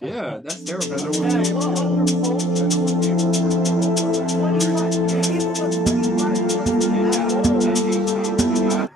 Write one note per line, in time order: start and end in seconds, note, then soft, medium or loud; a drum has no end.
0.50 5.51 F3 medium
0.50 5.51 C4 medium
0.50 2.69 D4 medium
0.50 8.88 A4 medium
0.50 cabasa soft
0.67 cabasa soft
0.81 cabasa medium
0.98 cabasa soft
1.13 cabasa soft
1.30 cabasa soft
1.44 cabasa medium
1.61 cabasa soft
1.76 cabasa soft
2.07 cabasa medium
2.24 cabasa soft
2.39 cabasa soft
2.56 cabasa soft
2.71 5.52 E4 medium
2.71 cabasa medium
2.87 cabasa soft
3.02 cabasa soft
3.19 cabasa soft
3.34 cabasa medium
3.50 cabasa soft
3.65 cabasa soft
3.82 cabasa soft
3.97 cabasa medium
4.14 cabasa soft
4.29 cabasa soft
4.60 cabasa medium
4.77 cabasa soft
4.92 cabasa soft
5.08 cabasa soft
5.23 cabasa medium
5.40 cabasa soft
5.54 8.88 G3 medium
5.54 8.05 A#3 medium
5.54 8.05 F4 medium
5.54 cabasa soft
5.72 cabasa soft
5.86 high conga medium
5.86 cabasa medium
6.03 cabasa soft
6.18 cabasa soft
6.35 cabasa soft
6.49 cabasa medium
6.66 high conga medium
6.66 cabasa soft
6.81 cabasa soft
7.13 cabasa medium
7.29 cabasa soft
7.44 high conga medium
7.44 cabasa soft
7.61 cabasa soft
7.76 cabasa medium
7.92 cabasa soft
8.07 8.88 C4 medium
8.07 8.88 E4 medium
8.07 cabasa soft
8.24 cabasa soft
8.39 high conga medium
8.39 cabasa medium
8.55 cabasa soft
8.70 cabasa soft